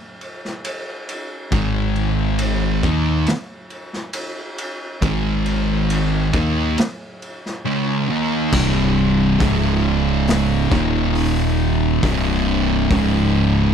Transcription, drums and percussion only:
0.21 ride medium
0.45 snare soft
0.64 ride medium
1.09 ride medium
1.52 kick loud
1.52 ride medium
1.96 ride medium
2.39 ride loud
2.83 kick loud
2.83 ride medium
3.26 snare loud
3.26 ride medium
3.70 ride medium
3.93 snare soft
4.13 ride loud
4.58 ride medium
5.02 kick loud
5.02 ride loud
5.46 ride medium
5.90 ride medium
6.33 kick loud
6.33 ride medium
6.78 snare loud
6.78 ride loud
7.22 ride medium
7.46 snare soft
8.53 kick loud
8.53 crash loud
9.40 kick loud
9.40 open hi-hat medium
10.27 snare loud
10.27 open hi-hat medium
10.72 kick loud
10.72 snare soft
11.15 open hi-hat medium
12.03 kick loud
12.03 open hi-hat medium
12.91 kick loud
12.91 open hi-hat medium

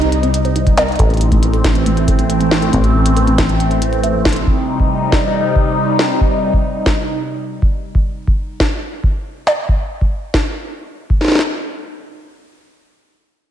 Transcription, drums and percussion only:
0.01 closed hi-hat soft
0.12 closed hi-hat medium
0.23 closed hi-hat soft
0.34 closed hi-hat loud
0.45 closed hi-hat soft
0.56 closed hi-hat medium
0.67 kick loud
0.67 closed hi-hat soft
0.77 snare loud
0.77 closed hi-hat medium
0.88 closed hi-hat soft
0.92 closed hi-hat soft
0.96 closed hi-hat soft
0.99 kick loud
0.99 closed hi-hat medium
1.10 closed hi-hat soft
1.14 closed hi-hat soft
1.17 closed hi-hat soft
1.21 closed hi-hat medium
1.32 kick loud
1.32 closed hi-hat soft
1.43 closed hi-hat medium
1.54 closed hi-hat soft
1.64 kick loud
1.64 snare loud
1.64 closed hi-hat medium
1.75 closed hi-hat soft
1.86 closed hi-hat medium
1.97 closed hi-hat soft
2.08 kick loud
2.08 closed hi-hat medium
2.19 closed hi-hat soft
2.30 closed hi-hat medium
2.41 closed hi-hat soft
2.51 snare loud
2.62 closed hi-hat soft
2.73 kick loud
2.73 closed hi-hat medium
2.84 closed hi-hat soft
3.06 closed hi-hat medium
3.17 closed hi-hat medium
3.27 closed hi-hat soft
3.38 kick loud
3.38 snare loud
3.38 closed hi-hat medium
3.49 closed hi-hat soft
3.60 closed hi-hat medium
3.71 closed hi-hat soft
3.82 closed hi-hat medium
3.93 closed hi-hat soft
4.04 closed hi-hat medium
4.25 kick loud
4.25 snare loud
4.25 closed hi-hat soft
4.29 closed hi-hat medium
4.33 closed hi-hat medium
4.36 closed hi-hat soft
4.47 kick loud
4.80 kick loud
5.12 kick loud
5.12 snare loud
5.56 kick loud
5.99 snare loud
6.21 kick loud
6.54 kick loud
6.86 kick loud
6.86 snare loud
7.62 kick loud
7.95 kick loud
8.28 kick loud
8.60 kick loud
8.60 snare loud
9.04 kick loud
9.47 snare loud
9.69 kick loud
10.01 kick medium
10.34 kick loud
10.34 snare loud
11.10 kick loud
11.21 snare soft
11.24 snare medium
11.28 snare medium
11.32 snare medium
11.35 snare medium
11.39 snare medium

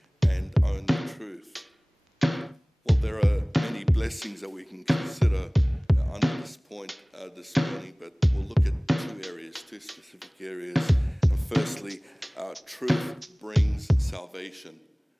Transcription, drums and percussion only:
0.22 kick loud
0.22 closed hi-hat medium
0.56 kick medium
0.88 snare loud
0.88 closed hi-hat medium
1.55 closed hi-hat medium
2.21 snare loud
2.21 closed hi-hat medium
2.89 kick loud
2.89 closed hi-hat medium
3.23 kick loud
3.55 snare loud
3.55 closed hi-hat medium
3.88 kick medium
4.22 closed hi-hat medium
4.88 snare loud
4.88 closed hi-hat medium
5.22 kick medium
5.56 kick loud
5.56 closed hi-hat medium
5.90 kick medium
6.22 snare loud
6.22 closed hi-hat medium
6.89 closed hi-hat medium
7.55 snare loud
7.55 closed hi-hat medium
8.22 kick loud
8.22 closed hi-hat medium
8.56 kick medium
8.89 snare loud
8.89 closed hi-hat medium
9.23 closed hi-hat medium
9.55 closed hi-hat medium
9.89 closed hi-hat medium
10.22 closed hi-hat medium
10.76 snare medium
10.89 kick loud
10.89 closed hi-hat medium
11.22 kick medium
11.22 shaker medium
11.55 snare loud
11.55 closed hi-hat medium
11.90 shaker medium
12.22 closed hi-hat medium
12.55 shaker medium
12.88 snare loud
12.88 closed hi-hat medium
13.22 shaker medium
13.56 kick loud
13.56 closed hi-hat medium
13.89 kick loud
13.89 shaker medium

